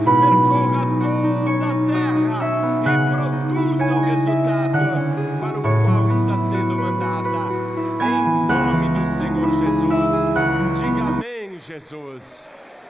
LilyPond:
\new Staff \with { instrumentName = "Harp" } { \time 3/4 \key cis \minor \tempo 4 = 64 << { <b' b''>4. <cis'' cis'''>8 <dis'' dis'''>8 <e'' e'''>8 | <fis'' fis'''>4 <gis'' gis'''>4 <fis'' fis'''>4 | <cis'' cis'''>2~ <cis'' cis'''>8 <gis'' gis'''>8 | <fis'' fis'''>4. <e'' e'''>8 <fis'' fis'''>4 | } \\ { <b, cis' dis'>16 fis16 cis'16 dis'16 fis'16 dis'16 cis'16 dis'16 fis'16 dis'16 cis'16 b16 | cis16 cis'16 dis'16 e'16 cis''16 dis''16 e''16 dis''16 d16 cis'16 gis'16 fis'16 | a,16 fis16 b16 e'16 fis'16 b'16 fis'16 b'16 fis'16 e'16 b16 e16 | cis,16 e16 gis16 dis'16 e'16 gis'16 e'16 gis'16 cis,16 fis16 b16 dis'16 | } >> }